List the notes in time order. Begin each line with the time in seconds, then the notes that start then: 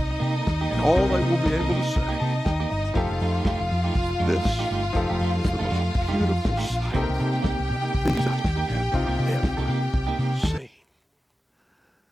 Already playing: C2 C3 C4 D#4 A#4 D#5
0.11 muted clean electric guitar stroke
0.20 C3 A#3 D#4 G4, open hi-hat
0.35 A#3 D#4 A4, closed hi-hat
0.47 D#2, muted clean electric guitar stroke, kick, snare, closed hi-hat
0.61 A#3 D#4 G4
0.72 A#1 A#3 D#4 G4, open hi-hat
0.86 muted clean electric guitar stroke, closed hi-hat
0.95 C2 C3 C4 D#4 A#4, muted clean electric guitar stroke, kick, closed hi-hat
1.10 C2 A#3 D#4 G4
1.21 C3 A#3 D#4 G4, open hi-hat
1.35 snare, closed hi-hat
1.46 C2, muted clean electric guitar stroke, kick, snare, closed hi-hat
1.59 C2 A#3 D#4 A4
1.70 C3 A#3 D#4 G4, open hi-hat
1.84 muted clean electric guitar stroke, closed hi-hat
1.95 C2, muted clean electric guitar stroke, kick, closed hi-hat
2.08 A#3 D#4 G4
2.20 C3 A#3 D#4 G4 A5, open hi-hat
2.35 muted clean electric guitar stroke, closed hi-hat
2.45 D#2 G5, muted clean electric guitar stroke, kick, snare, closed hi-hat
2.60 A#3 D#4 G4
2.70 G1 D#5, muted clean electric guitar stroke, open hi-hat
2.84 muted clean electric guitar stroke, closed hi-hat
2.94 F1 F3 A3 D#4 F4 G4 A4 F5, kick, closed hi-hat
2.98 G4
3.10 F1, muted clean electric guitar stroke
3.20 F2 A3 D#4 A4, open hi-hat
3.34 A3 D#4 G4, closed hi-hat
3.45 F1 A3 D#4 G4, kick, snare, closed hi-hat
3.60 F1, muted clean electric guitar stroke
3.70 F2, muted clean electric guitar stroke, open hi-hat
3.84 A3 D#4 G4, closed hi-hat
3.95 F1, muted clean electric guitar stroke, kick, closed hi-hat
4.09 muted clean electric guitar stroke
4.20 F2 A3 D#4 G4, open hi-hat
4.33 A3 D#4 A4, closed hi-hat
4.45 A1, muted clean electric guitar stroke, kick, snare, closed hi-hat
4.59 A3 D#4 G4
4.70 G1 A3 D#4 G4, open hi-hat
4.84 closed hi-hat
4.93 F1 F3 D#4 G4 A4, muted clean electric guitar stroke, kick, closed hi-hat
5.10 F1 A3 D#4 G4
5.19 F2 A3 D#4 G4, open hi-hat
5.34 snare, closed hi-hat
5.44 F1, muted clean electric guitar stroke, kick, snare, closed hi-hat
5.59 F1 A3 D#4 A4
5.70 F2 A3 D#4 G4, open hi-hat
5.83 muted clean electric guitar stroke, closed hi-hat
5.94 F1, muted clean electric guitar stroke, kick, closed hi-hat
6.08 A3 D#4 G4
6.19 F2 A3 D#4, open hi-hat
6.34 closed hi-hat
6.44 A1, muted clean electric guitar stroke, kick, snare, closed hi-hat
6.57 A3 D#4 G4
6.68 A#1, muted clean electric guitar stroke, open hi-hat
6.83 muted clean electric guitar stroke, closed hi-hat
6.93 C2 C3 A#3 C4 D#4 G4 A4 G5, kick, closed hi-hat
7.02 A#4
7.08 C2, muted clean electric guitar stroke
7.18 C3 A#3 D#4 A4, open hi-hat
7.32 A#3 D#4 G4, snare, closed hi-hat
7.42 C2 A#3 D#4 G4, kick, snare, closed hi-hat
7.57 C2, muted clean electric guitar stroke
7.68 C3, muted clean electric guitar stroke, open hi-hat
7.82 A#3 D#4 G4, closed hi-hat
7.93 C2, muted clean electric guitar stroke, kick, closed hi-hat
8.07 muted clean electric guitar stroke
8.18 C3 A#3 D#4 G4, open hi-hat
8.31 A#3 D#4 A4, closed hi-hat
8.43 D#2, muted clean electric guitar stroke, kick, snare, closed hi-hat
8.56 A#3 D#4 G4
8.67 A#1 A#3 D#4 G4, open hi-hat
8.82 muted clean electric guitar stroke, closed hi-hat
8.92 C2 C3 C4 D#4 F4, muted clean electric guitar stroke, kick, closed hi-hat
9.07 C2 A#3 D#4 G4
9.18 C3 A#3 D#4 G4, open hi-hat
9.32 muted clean electric guitar stroke, snare, closed hi-hat
9.43 C2, muted clean electric guitar stroke, kick, snare, closed hi-hat
9.57 C2 A#3 D#4 A4
9.68 C3 A#3 D#4 G4, open hi-hat
9.82 muted clean electric guitar stroke, closed hi-hat
9.93 C2, muted clean electric guitar stroke, kick, closed hi-hat
10.07 A#3 D#4 G4
10.19 C3 A#3 D#4 G4, open hi-hat
10.32 closed hi-hat
10.43 D#2 A4 A5, muted clean electric guitar stroke, kick, snare, closed hi-hat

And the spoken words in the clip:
and all they will be able to say is, This is the most beautiful sight these eyes have ever seen.